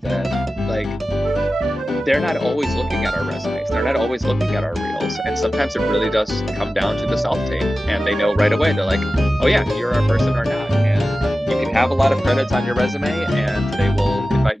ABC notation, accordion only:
X:1
M:4/4
L:1/16
Q:"Swing" 1/4=232
K:C
V:1 name="Accordion"
z16 | z2 A2 B2 e2 d2 c2 B3 z | z16 | z8 A2 B2 G3 z |
z16 | z8 B4 A3 z | z16 | z8 z2 _e2 _d4 |
[K:Ab] z16 | z16 | z16 | z16 |
z16 | z16 |]